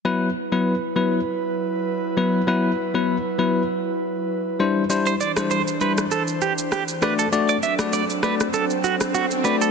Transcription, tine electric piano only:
X:1
M:4/4
L:1/16
Q:"Swing 16ths" 1/4=99
K:Em
V:1 name="Tine electric piano"
[F,B,EB] z2 [F,B,EB] z2 [F,B,EB] z6 z [F,B,EB] z | [F,B,EB] z2 [F,B,EB] z2 [F,B,EB] z6 z [G,DEc] z | [G,DEc] z2 [G,DEc] z2 [G,DEc] z6 z [A,DFd] z | [A,DFd] z2 [A,DFd] z2 [A,DFd] z6 z [A,DFd] z |]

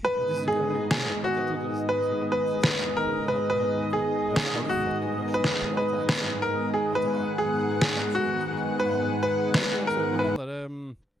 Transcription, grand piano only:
X:1
M:4/4
L:1/16
Q:"Swing 16ths" 1/4=139
K:G#m
V:1 name="Grand piano"
B3 z G3 z G2 z F2 z3 | z B3 z B2 z B2 z A2 z B2 | B3 z G3 z G2 z F2 z3 | z B3 z B2 z B2 z A2 z G2 |
B3 z G3 z G2 z F2 z3 | z B3 z B2 z B2 z A2 z B2 |]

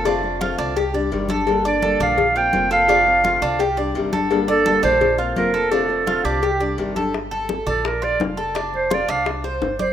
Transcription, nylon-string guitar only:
X:1
M:4/4
L:1/8
Q:1/4=170
K:Gm
V:1 name="Nylon-string guitar"
[D,A,CF] [A,CF] [D,A,CF]2 z [G,DG] [C,E,G,DG] [G,DG] | [D,G,B,DA] [B,DA] [D,G,B,DA]2 z [B,CF] [D,B,CF] [B,CF] | [D,A,CF] [A,C] [D,A,CF]2 z [G,DG] [C,E,G,DG] [G,DG] | [D,G,B,DA] [B,DA] [D,G,B,DA]2 z [B,CF] [D,B,CF] [B,C] |
[D,A,CF] [A,CF] [D,A,CF]2 z [G,DG] [C,E,G,DG] [G,DG] | z8 | z8 |]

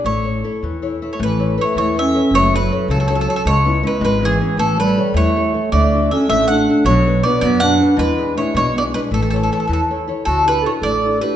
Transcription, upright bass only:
X:1
M:6/8
L:1/8
Q:3/8=106
K:A
V:1 name="Upright bass" clef=bass
A,,,3 E,,3 | A,,,3 E,,3 | F,,,3 C,,3 | C,,3 G,,,3 |
A,,,3 E,,3 | D,,3 A,,,3 | B,,,3 F,,3 | E,,3 B,,,3 |
A,,,3 E,,3 | [K:D] D,,3 A,,,3 |]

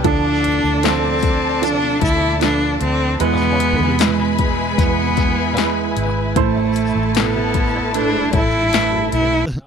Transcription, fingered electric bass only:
X:1
M:4/4
L:1/16
Q:1/4=76
K:Am
V:1 name="Fingered electric bass" clef=bass
D,,3 D,,6- D,, D,,4 D,,2 | E,,3 E,,4- E,, E,,6 ^G,,,2 | A,,,3 A,,,6- A,,, A,,,4 B,,,2 |]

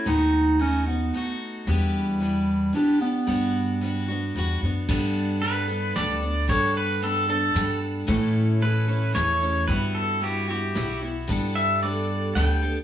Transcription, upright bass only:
X:1
M:3/4
L:1/8
Q:1/4=112
K:Glyd
V:1 name="Upright bass" clef=bass
^D,,4 z2 | E,,4 z2 | G,,4 E,, F,, | G,,4 D,,2 |
G,,4 G,,2 | A,,4 E,,2 | G,,4 B,,,2 | G,,4 D,,2 |]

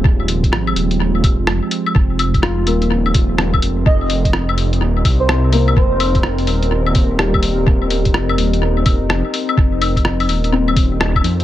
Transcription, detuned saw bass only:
X:1
M:4/4
L:1/16
Q:"Swing 16ths" 1/4=126
K:Cphr
V:1 name="Detuned saw bass" clef=bass
E,,,4 A,,,2 E,,,4- E,,, F,,,2 z3 | F,,,6 E,,,6 E,,,2 F,,,2 | F,,,8 E,,,2 C,,6 | F,,,6 E,,,8- E,,,2- |
E,,,4 F,,,2 E,,,4- E,,, F,,,2 z3 | F,,,6 E,,,8 F,,2 |]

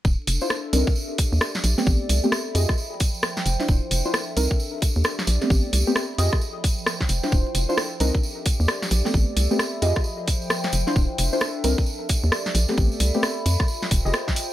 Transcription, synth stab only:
X:1
M:4/4
L:1/16
Q:"Swing 16ths" 1/4=132
K:Dm
V:1 name="Synth stab"
z3 [DEFc] z2 [CD_EB] z8 [A,=B,CG]- | [A,=B,CG]3 [A,B,CG] z2 [FG_A_e] z8 [D=EFc]- | [DEFc]3 [DEFc] z2 [CD_EB] z8 [A,=B,CG]- | [A,=B,CG]3 [A,B,CG] z2 [FG_A_e] z8 [D=EFc]- |
[DEFc]3 [DEFc] z2 [CD_EB] z8 [A,=B,CG]- | [A,=B,CG]3 [A,B,CG] z2 [FG_A_e] z8 [D=EFc]- | [DEFc]3 [DEFc] z2 [CD_EB] z8 [A,=B,CG]- | [A,=B,CG]3 [A,B,CG] z6 z [FG_A_e] z4 |]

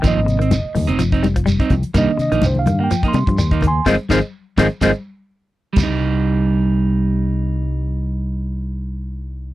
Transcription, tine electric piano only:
X:1
M:4/4
L:1/16
Q:"Swing 16ths" 1/4=126
K:Cm
V:1 name="Tine electric piano"
e8 z8 | e2 e2 c f2 [^fg]2 c'4- c' [ac']2 | [Ace]2 [Ace]2 z2 [Ace]2 [Ace]2 z6 | z16 |
z16 |]
V:2 name="Tine electric piano"
[F,B,C]2 z12 z2 | [E,B,D]6 z8 z2 | z16 | z16 |
z16 |]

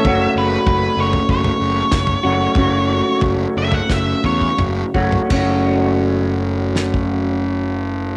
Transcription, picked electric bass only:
X:1
M:4/4
L:1/8
Q:1/4=88
K:F#m
V:1 name="Picked electric bass" clef=bass
F,,, F,,, F,,, F,,, F,,, F,,, F,,, F,,, | F,,,2 F,,, F,,, F,,, E,, F,,, F,,, | F,,,8 |]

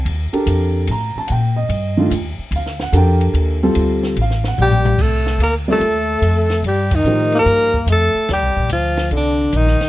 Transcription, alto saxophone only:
X:1
M:4/4
L:1/8
Q:"Swing" 1/4=146
K:Cdor
V:1 name="Alto saxophone"
z8 | z8 | z6 G2 | A2 B A4- A |
G E2 B3 A2 | G2 F2 D2 E2 |]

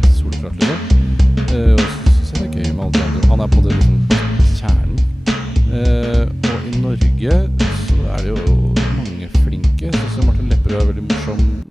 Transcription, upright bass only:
X:1
M:4/4
L:1/16
Q:"Swing 16ths" 1/4=103
K:Ddor
V:1 name="Upright bass" clef=bass
D,,3 F,,3 C,,2 C,,2 D,,4 _E,,2 | _E,,3 D,,3 C,,2 G,,,2 B,,,2 A,,,2 G,,, z | F,,,2 F,,,2 C,,2 A,,,3 z F,,,4 B,,,2 | C,,2 C,,2 G,,,2 G,,,4 B,,,4 z2 |
D,,2 D,,2 A,,,2 G,,,3 z D,,4 _E,,2 |]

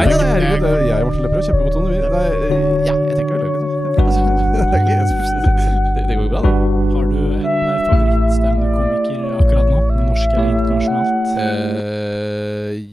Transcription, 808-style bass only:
X:1
M:4/4
L:1/16
Q:1/4=61
K:Glyd
V:1 name="808-style bass" clef=bass
D,,,6 D,,,6 z4 | G,,,3 G,,3/2 G,,,3/2 G,,,4 G,,,4 z2 | A,,,4 z2 A,,,6 z4 |]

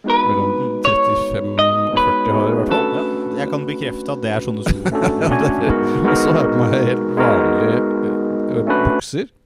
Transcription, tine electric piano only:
X:1
M:4/4
L:1/8
Q:"Swing 16ths" 1/4=80
K:Blyd
V:1 name="Tine electric piano"
[G,B,DFB]3 z2 [G,B,DFc] [G,B,DFG] [=A,C=DFB]- | [=A,C=DFB]2 z3 [A,CDF=A] [A,CDFg] [G,B,^DF^A] | [G,B,DFA]2 z [G,B,DFA]3 z [=A,C=DFB] |]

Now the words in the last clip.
mellom Mm. 35 og 40 har, i hvert fall. Ja, jeg kan bekrefte at det er sånne sko. Og så har jeg på meg helt vanlige eh, eh, bukser.